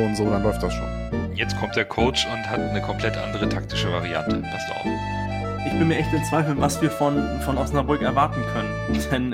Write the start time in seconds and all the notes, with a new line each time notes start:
Already playing: G#1 E5 G5
0.24 A#1 D3 A#3 D4 F4 D5 F5
0.68 C#5 E5
1.11 F1 D3 F3 A#3 D4 G4 A#4 D5
1.40 G1 D5 G5
1.68 D5 F5
1.98 D2 D3 F3 A#3 D4 G4 D5 F5
2.13 E5 G5
2.56 G#1 D3 G#3 B3 E4 G#4 D5 F#5
2.99 C#5 E5
3.41 G#1 E3 A3 C#4 E4 B4 D5
3.70 A1 A4 C#5
4.00 D5 F5
4.26 E1 E3 A3 C#4 E4 C#5 E5
4.43 E5 G5
4.84 G1 G3 A#3 E4 G4 E5 A5
5.28 E5 G5
5.43 A#4 E5
5.58 E5 G5
5.70 G1 E3 G3 C#4 E4
5.99 A1 E5 A5
6.43 D5 F5
6.56 E1 E3 G3 C#4 E4 A4 C#5
6.71 C#5 E5
6.76 A#4
6.81 D5
6.85 C#5 E5
7.14 D2 D3 A3 D4 F4 D5 F5
7.53 C#5 D5 F5
7.59 E5
7.71 A4 D5
7.88 A4 C#5
8.00 A1 D3 A3 D4 F4 A#4 D5
8.17 C#5 E5
8.31 A4 D5
8.87 D2 D3 A3 D4 F4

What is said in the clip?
und so, dann läuft das schon. Jetzt kommt der Coach und hat eine komplett andere taktische Variante. Passt auf. Ich bin mir echt in Zweifel, was wir von, von Osnabrück erwarten können. Denn